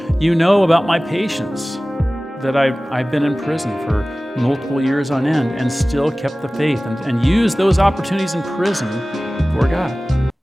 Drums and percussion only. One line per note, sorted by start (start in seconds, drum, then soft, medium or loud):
0.09 kick loud
0.09 closed hi-hat medium
0.34 closed hi-hat medium
0.56 closed hi-hat medium
0.82 closed hi-hat medium
1.05 closed hi-hat medium
1.30 closed hi-hat medium
1.52 closed hi-hat medium
1.78 closed hi-hat soft
2.00 kick loud
2.00 closed hi-hat medium
2.25 closed hi-hat medium
2.48 closed hi-hat medium
2.74 closed hi-hat medium
2.96 closed hi-hat medium
3.21 closed hi-hat soft
3.43 closed hi-hat loud
3.69 closed hi-hat medium
3.90 kick loud
3.90 closed hi-hat medium
4.17 closed hi-hat soft
4.38 closed hi-hat loud
4.64 closed hi-hat soft
4.86 closed hi-hat medium
5.12 closed hi-hat medium
5.33 closed hi-hat medium
5.59 closed hi-hat medium
5.80 kick loud
5.80 closed hi-hat medium
6.07 closed hi-hat medium
6.28 closed hi-hat medium
6.54 closed hi-hat medium
6.76 closed hi-hat medium
7.02 closed hi-hat medium
7.24 kick loud
7.24 closed hi-hat medium
7.50 closed hi-hat medium
7.71 kick loud
7.71 closed hi-hat medium
7.97 closed hi-hat medium
8.19 closed hi-hat loud
8.44 closed hi-hat medium
8.66 clap loud
8.66 closed hi-hat medium
8.92 closed hi-hat medium
9.14 closed hi-hat medium
9.39 closed hi-hat soft
9.61 kick loud
9.61 closed hi-hat medium
9.88 closed hi-hat medium
10.09 closed hi-hat loud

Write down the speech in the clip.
You know about my patience, that I've, I've been in prison for multiple years on end and still kept the faith and, and used those opportunities in prison for God.